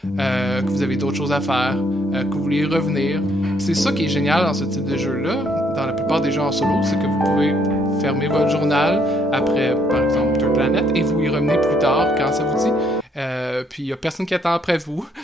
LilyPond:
\new Staff \with { instrumentName = "Grand piano" } { \time 3/4 \key g \major \tempo 4 = 57 << { r2. | r2 e''4 | a''8 g''4 e''8 d''4 | c''4. d''8 fis''4 | } \\ { g,8 <g d' e' b'>4 <g d' e' b'>4 <g d' e' b'>8 | g,8 <a cis' e' b'>4 <a cis' e' b'>4 <a cis' e' b'>8 | g,8 <a d' g' b'>4 <a d' g' b'>4 <a d' g' b'>8 | d,8 <a e' fis' b'>4 <a e' fis' b'>4 <a e' fis' b'>8 | } >> }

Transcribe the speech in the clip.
que vous avez d'autres choses à faire, que vous voulez revenir. C'est ça qui est génial dans ce type de jeu-là, dans la plupart des jeux en solo, c'est que vous pouvez fermer votre journal après, par exemple, deux planètes et vous y revenez plus tard quand ça vous dit. Euh, puis il n'y a personne qui attend après vous.